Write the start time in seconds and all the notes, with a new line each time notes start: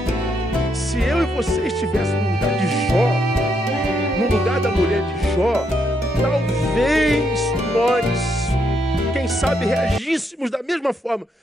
0.06 A1 E3 G3 A3 C4 E4 F#4 A4
0.52 C2 E3 G3 C4 E4 A4
0.99 D2 D3 A3 C4 F#4 A4
1.46 E2 D3 A3 C4 F#4 A4
1.93 G2 D3 F#3 B3 D4 G4
2.41 A2 D3 F#3 B3 D4 G4
2.71 D4
2.88 B2 D3 F#3 B3 D4 E4 G4
3.35 A2 D3 F#3 B3 D4 E4 G4
3.67 D4
3.82 G2 D3 F#3 B3 D4 G4
4.11 C4, muted upright bass stroke
4.28 F#2 D3 F#3 B3 D4 F#4 G4
4.63 G4
4.75 E2 D3 F#3 B3 D4 E4 G4
5.20 D2 D3 F#3 B3 D4 G4
5.55 E5
5.68 C2 C3 G3 A#3 D#4 G4 D#5
6.02 D5
6.14 A#1 C3 G3 A#3 D#4 G4
6.19 C5
6.49 A#4
6.61 G1 C3 G3 A#3 D#4 G4
6.95 A4
7.08 A1 C3 G3 A#3 D#4 G4
7.13 A#4
7.53 G1 D3 F3 A#3 D4 F4 G4
7.59 D5
7.88 F5
8.02 A#1 D3 F3 A#3 D4 G4
8.06 G5
8.48 C2 C3 G3 A#3 E4 G4
8.94 E2 C3 G3 A#3
8.98 E4 G4
9.30 F#5
9.41 F2 F3 C4 E4 G4 A4
9.47 E5
9.76 D5
9.88 G2 F3 C4 E4 A4